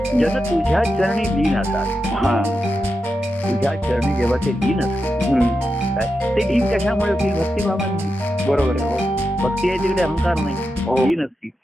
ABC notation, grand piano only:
X:1
M:4/4
L:1/8
Q:1/4=151
K:Gm
V:1 name="Grand piano"
[B,Bb] [G,Gg]2 [B,Bb] [G,Gg] [B,Bb]2 [G,Gg] | [G,Gg] [B,Bb]2 [Ddd'] [B,Bb] [G,Gg]2 [B,Bb]- | [B,Bb] [G,Gg]2 [B,Bb] [G,Gg] [B,Bb]2 [G,Gg] | [G,Gg] [B,Bb]2 [Ccc'] [B,Bb] [G,Gg]2 [B,Bb]- |
[B,Bb] [G,Gg]2 [B,Bb] [G,Gg] [B,Bb]2 [G,Gg] | [G,Gg] [B,Bb]2 [Ddd'] [B,Bb] [G,Gg]2 [B,Bb]- | [B,Bb] [G,Gg]2 [B,Bb] [G,Gg] [B,Bb]2 [G,Gg] |]